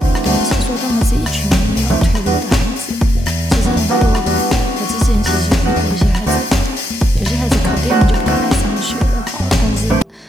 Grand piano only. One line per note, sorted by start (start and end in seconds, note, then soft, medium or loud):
0.00 0.23 E3 medium
0.00 0.23 A3 medium
0.00 0.24 C4 medium
0.00 0.24 D4 medium
0.00 0.24 F#4 medium
0.25 1.23 E3 medium
0.25 1.23 A3 medium
0.25 1.23 C4 medium
0.25 1.24 D4 medium
0.25 1.24 F#4 medium
1.90 1.96 E3 medium
1.90 1.96 A3 medium
1.90 1.96 C4 medium
1.90 1.96 D4 medium
1.90 1.97 E4 medium
2.26 2.34 E3 medium
2.26 2.34 G3 medium
2.26 2.34 B3 medium
2.26 2.34 D4 medium
2.26 2.34 F#4 medium
3.65 3.71 E3 medium
3.65 3.71 G3 medium
3.65 3.71 B3 medium
3.65 3.71 D4 medium
3.65 3.72 F#4 medium
3.90 4.23 E3 medium
3.90 4.23 G3 medium
3.90 4.24 B3 medium
3.90 4.24 D4 medium
3.90 4.24 F#4 medium
4.25 5.23 E3 medium
4.25 5.23 G3 medium
4.25 5.23 B3 medium
4.25 5.24 D4 medium
4.25 5.24 F#4 medium
5.26 5.34 E3 medium
5.26 5.34 G3 medium
5.26 5.34 B3 medium
5.26 5.34 D4 medium
5.26 5.34 F#4 medium
5.64 5.75 E3 medium
5.64 5.75 G3 medium
5.64 5.75 B3 medium
5.64 5.75 D4 medium
5.64 5.75 F#4 loud
6.26 6.34 E3 medium
6.26 6.34 A3 medium
6.26 6.34 C4 medium
6.26 6.34 D4 medium
6.26 6.34 F#4 medium
7.65 7.71 E3 medium
7.65 7.71 A3 medium
7.65 7.71 C4 medium
7.65 7.71 D4 medium
7.65 7.72 F#4 medium
7.90 8.23 E3 medium
7.90 8.23 A3 medium
7.90 8.23 C4 medium
7.90 8.24 D4 medium
7.90 8.24 F#4 loud
8.25 9.23 E3 medium
8.25 9.23 A3 medium
8.25 9.24 C4 medium
8.25 9.24 D4 medium
8.25 9.24 F#4 medium
9.90 9.96 E3 medium
9.90 9.96 A3 medium
9.90 9.96 C4 medium
9.90 9.96 D4 medium
9.90 9.96 E4 medium